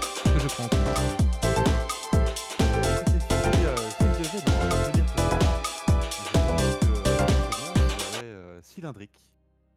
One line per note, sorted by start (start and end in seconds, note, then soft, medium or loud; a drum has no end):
0.00 1.17 C5 medium
0.00 2.79 G5 medium
0.00 1.15 D6 medium
0.00 snare loud
0.00 closed hi-hat medium
0.00 open hi-hat loud
0.00 high woodblock medium
0.00 shaker medium
0.16 snare loud
0.16 closed hi-hat medium
0.16 shaker soft
0.25 0.35 C2 loud
0.25 0.38 D4 medium
0.25 0.38 G4 medium
0.25 0.38 C5 medium
0.25 0.38 D5 medium
0.25 kick loud
0.25 snare loud
0.25 closed hi-hat medium
0.25 shaker soft
0.39 snare loud
0.39 closed hi-hat medium
0.39 closed hi-hat soft
0.39 shaker soft
0.49 snare medium
0.49 closed hi-hat medium
0.49 open hi-hat loud
0.49 shaker medium
0.62 closed hi-hat soft
0.62 shaker soft
0.72 0.83 C2 medium
0.72 0.84 D4 medium
0.72 0.84 G4 medium
0.72 0.84 C5 medium
0.72 0.84 E5 medium
0.72 kick loud
0.72 snare loud
0.72 closed hi-hat medium
0.72 shaker soft
0.85 0.94 C2 loud
0.85 0.94 D4 medium
0.85 0.94 G4 medium
0.85 0.94 C5 medium
0.85 0.94 E5 loud
0.85 snare soft
0.85 closed hi-hat soft
0.85 shaker soft
0.96 1.06 C2 loud
0.96 1.08 D4 medium
0.96 1.08 G4 medium
0.96 1.08 C5 medium
0.96 1.08 D5 medium
0.96 closed hi-hat medium
0.96 open hi-hat loud
0.96 high woodblock medium
0.96 shaker medium
1.09 snare soft
1.09 closed hi-hat soft
1.09 shaker soft
1.19 2.82 A4 medium
1.19 2.82 C6 medium
1.19 kick loud
1.19 closed hi-hat medium
1.19 shaker soft
1.33 closed hi-hat soft
1.33 shaker soft
1.41 1.54 A1 loud
1.41 1.53 G4 medium
1.41 1.53 A4 medium
1.41 1.53 C5 medium
1.41 1.53 E5 loud
1.41 closed hi-hat medium
1.41 open hi-hat loud
1.41 shaker medium
1.56 1.64 A1 loud
1.56 1.65 G4 medium
1.56 1.65 A4 medium
1.56 1.65 C5 medium
1.56 1.65 A5 loud
1.56 closed hi-hat medium
1.56 shaker soft
1.66 1.76 A1 loud
1.66 1.79 G4 medium
1.66 1.79 A4 medium
1.66 1.79 C5 medium
1.66 1.79 E5 loud
1.66 kick loud
1.66 snare loud
1.66 closed hi-hat medium
1.66 shaker soft
1.80 shaker soft
1.89 closed hi-hat medium
1.89 open hi-hat loud
1.89 high woodblock medium
1.89 shaker medium
2.03 closed hi-hat medium
2.03 shaker soft
2.13 2.23 A1 medium
2.13 2.26 G4 medium
2.13 2.26 A4 medium
2.13 2.26 C5 medium
2.13 2.26 E5 medium
2.13 kick loud
2.13 closed hi-hat medium
2.13 shaker soft
2.26 snare soft
2.26 closed hi-hat soft
2.26 shaker soft
2.36 closed hi-hat medium
2.36 open hi-hat loud
2.36 shaker medium
2.50 snare medium
2.50 closed hi-hat soft
2.50 shaker soft
2.59 2.71 A2 medium
2.59 2.71 G4 medium
2.59 2.71 A4 medium
2.59 2.71 C5 medium
2.59 2.71 G5 loud
2.59 kick loud
2.59 snare loud
2.59 closed hi-hat medium
2.59 shaker soft
2.73 2.81 A1 loud
2.73 2.82 G4 medium
2.73 2.82 A4 medium
2.73 2.82 C5 medium
2.73 2.82 G5 loud
2.73 closed hi-hat soft
2.73 shaker soft
2.83 2.93 F1 loud
2.83 2.96 F4 medium
2.83 2.96 A4 medium
2.83 2.96 C5 medium
2.83 2.96 E5 medium
2.83 6.55 E5 medium
2.83 4.92 F5 medium
2.83 4.92 A5 medium
2.83 closed hi-hat medium
2.83 open hi-hat loud
2.83 shaker medium
2.97 closed hi-hat soft
2.97 shaker soft
3.07 kick loud
3.07 closed hi-hat medium
3.07 shaker soft
3.20 closed hi-hat soft
3.20 shaker soft
3.30 3.41 F1 loud
3.30 3.40 F4 medium
3.30 3.40 A4 medium
3.30 3.40 C5 medium
3.30 3.40 E5 medium
3.30 snare soft
3.30 closed hi-hat medium
3.30 open hi-hat loud
3.30 shaker medium
3.44 3.52 F1 loud
3.44 3.52 F4 medium
3.44 3.52 A4 medium
3.44 3.52 C5 medium
3.44 3.52 G5 loud
3.44 closed hi-hat medium
3.44 shaker soft
3.53 3.66 F4 medium
3.53 3.66 A4 medium
3.53 3.66 C5 medium
3.53 3.66 E5 loud
3.53 kick loud
3.53 snare loud
3.53 closed hi-hat medium
3.53 shaker soft
3.67 shaker soft
3.77 closed hi-hat medium
3.77 open hi-hat loud
3.77 high woodblock medium
3.77 shaker medium
3.90 closed hi-hat medium
3.90 shaker soft
4.00 4.10 F1 loud
4.00 4.13 F4 medium
4.00 4.13 A4 medium
4.00 4.13 C5 medium
4.00 4.13 E5 medium
4.00 kick loud
4.00 closed hi-hat medium
4.00 open hi-hat medium
4.00 shaker soft
4.14 closed hi-hat soft
4.14 shaker soft
4.24 snare medium
4.24 closed hi-hat medium
4.24 open hi-hat loud
4.24 shaker medium
4.37 closed hi-hat soft
4.37 shaker soft
4.47 4.58 F1 medium
4.47 4.59 F4 medium
4.47 4.59 A4 medium
4.47 4.59 C5 medium
4.47 4.59 F5 loud
4.47 kick loud
4.47 snare loud
4.47 closed hi-hat medium
4.47 shaker soft
4.60 4.69 F2 loud
4.60 4.69 F4 medium
4.60 4.69 A4 medium
4.60 4.69 C5 medium
4.60 4.69 F5 loud
4.60 snare soft
4.60 closed hi-hat soft
4.60 shaker soft
4.71 4.81 F1 loud
4.71 4.83 F4 medium
4.71 4.83 A4 medium
4.71 4.83 C5 medium
4.71 4.83 E5 medium
4.71 closed hi-hat medium
4.71 open hi-hat loud
4.71 high woodblock medium
4.71 shaker medium
4.84 closed hi-hat soft
4.84 shaker soft
4.94 6.57 G#5 medium
4.94 8.21 D6 loud
4.94 kick loud
4.94 closed hi-hat medium
4.94 shaker soft
5.08 closed hi-hat soft
5.08 shaker soft
5.17 5.28 E1 loud
5.17 5.28 E4 medium
5.17 5.28 G#4 medium
5.17 5.28 B4 medium
5.17 5.28 D5 medium
5.17 closed hi-hat medium
5.17 open hi-hat loud
5.17 shaker medium
5.31 5.39 E1 loud
5.31 5.39 E4 medium
5.31 5.39 G#4 medium
5.31 5.39 B4 medium
5.31 5.40 G#5 loud
5.31 closed hi-hat medium
5.31 shaker soft
5.41 5.51 E1 loud
5.41 5.54 E4 medium
5.41 5.54 G#4 medium
5.41 5.54 B4 medium
5.41 5.54 D5 loud
5.41 kick loud
5.41 snare loud
5.41 closed hi-hat medium
5.41 closed hi-hat loud
5.41 shaker soft
5.55 shaker soft
5.64 closed hi-hat medium
5.64 open hi-hat loud
5.64 high woodblock medium
5.64 shaker medium
5.78 closed hi-hat medium
5.78 shaker soft
5.88 5.98 E1 loud
5.88 6.00 E4 medium
5.88 6.00 G#4 medium
5.88 6.00 B4 medium
5.88 6.00 D5 medium
5.88 kick loud
5.88 closed hi-hat medium
5.88 shaker soft
6.01 snare soft
6.01 closed hi-hat soft
6.01 shaker soft
6.11 closed hi-hat medium
6.11 open hi-hat loud
6.11 shaker medium
6.25 snare soft
6.25 closed hi-hat soft
6.25 shaker soft
6.34 6.46 E1 medium
6.34 6.46 E4 medium
6.34 6.46 G#4 medium
6.34 6.46 B4 medium
6.34 6.46 E5 loud
6.34 kick loud
6.34 snare loud
6.34 closed hi-hat medium
6.34 shaker soft
6.48 6.56 E2 loud
6.48 6.57 E4 medium
6.48 6.57 G#4 medium
6.48 6.57 B4 medium
6.48 6.57 E5 loud
6.48 closed hi-hat soft
6.48 shaker soft
6.58 6.68 C2 loud
6.58 6.71 D4 medium
6.58 6.71 G4 medium
6.58 8.21 C5 medium
6.58 6.71 C5 medium
6.58 6.71 D5 medium
6.58 8.21 G5 medium
6.58 closed hi-hat medium
6.58 open hi-hat loud
6.58 shaker medium
6.72 closed hi-hat soft
6.72 shaker soft
6.82 kick loud
6.82 closed hi-hat medium
6.82 shaker soft
6.95 closed hi-hat soft
6.95 shaker soft
7.05 7.16 C2 loud
7.05 7.15 D4 medium
7.05 7.15 G4 medium
7.05 7.15 C5 medium
7.05 7.15 D5 medium
7.05 snare soft
7.05 closed hi-hat medium
7.05 open hi-hat loud
7.05 shaker medium
7.19 7.27 C2 medium
7.19 7.27 D4 medium
7.19 7.27 G4 medium
7.19 7.27 C5 medium
7.19 7.27 F5 loud
7.19 closed hi-hat medium
7.19 shaker soft
7.28 7.41 D4 medium
7.28 7.41 G4 medium
7.28 7.41 C5 medium
7.28 7.41 D5 loud
7.28 kick loud
7.28 snare loud
7.28 closed hi-hat medium
7.28 shaker soft
7.43 shaker soft
7.52 closed hi-hat medium
7.52 open hi-hat loud
7.52 high woodblock medium
7.52 shaker medium
7.66 closed hi-hat soft
7.66 shaker soft
7.75 7.85 C2 loud
7.75 7.88 D4 medium
7.75 7.88 G4 medium
7.75 7.88 C5 medium
7.75 7.88 D5 medium
7.75 kick loud
7.75 snare loud
7.75 closed hi-hat medium
7.75 shaker soft
7.88 snare loud
7.88 closed hi-hat medium
7.88 closed hi-hat soft
7.88 shaker soft
7.99 snare loud
7.99 closed hi-hat medium
7.99 open hi-hat loud
7.99 shaker medium
8.12 snare loud
8.12 closed hi-hat medium
8.12 closed hi-hat soft
8.12 shaker soft